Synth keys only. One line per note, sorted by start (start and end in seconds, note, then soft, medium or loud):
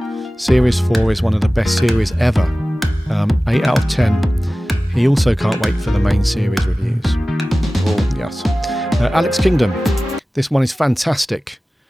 0.00 0.20 A#3 medium
0.00 0.20 D#4 medium
0.00 0.20 F4 medium
0.00 0.20 A#4 medium
0.00 0.23 G5 medium
0.25 0.47 F5 medium
0.48 1.04 G#3 medium
0.48 1.04 C4 medium
0.48 1.04 F4 medium
0.48 1.04 G#4 medium
1.65 2.07 G#3 medium
1.65 2.07 C4 medium
1.65 2.07 F4 medium
1.65 2.07 A#4 medium
2.35 2.91 G3 medium
2.35 2.91 A#3 medium
2.35 2.91 D#4 medium
2.35 2.92 G4 loud
3.53 3.95 G3 medium
3.53 3.95 A#3 medium
3.53 3.95 D#4 medium
3.53 3.95 G4 loud
3.76 3.98 G5 medium
4.00 4.75 G#3 medium
4.00 4.75 C4 medium
4.00 4.75 F4 medium
4.00 4.75 G#4 loud
4.00 4.22 F5 medium
5.40 5.82 G#3 medium
5.40 5.82 C4 medium
5.40 5.82 F4 medium
5.40 5.82 G#4 loud
5.87 6.62 A#3 medium
5.87 6.62 D#4 medium
5.87 6.62 F4 medium
5.87 6.62 A#4 loud
7.04 7.23 A#3 medium
7.04 7.23 D#4 medium
7.04 7.23 F4 medium
7.04 7.23 G4 loud
7.28 7.70 A#3 medium
7.28 7.70 D#4 medium
7.28 7.70 F4 medium
7.28 7.70 G4 loud
7.98 8.40 G#3 medium
7.98 8.40 C4 medium
7.98 8.40 F4 medium
7.98 8.40 G#4 medium
8.68 9.24 G#3 medium
8.68 9.24 C4 medium
8.68 9.24 F4 medium
8.68 9.24 G#4 medium
9.74 9.81 G#3 medium
9.74 9.81 C4 medium
9.74 9.81 F4 medium
9.74 9.81 A#4 medium
9.85 10.19 G3 medium
9.85 10.19 A#3 medium
9.85 10.19 D#4 medium
9.85 10.19 G4 medium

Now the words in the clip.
Series 4 is one of the best series ever. Um, 8 out of 10. He also can't wait for the main series reviews. Cool. Yes. Uh, Alex Kingdom. This one is fantastic.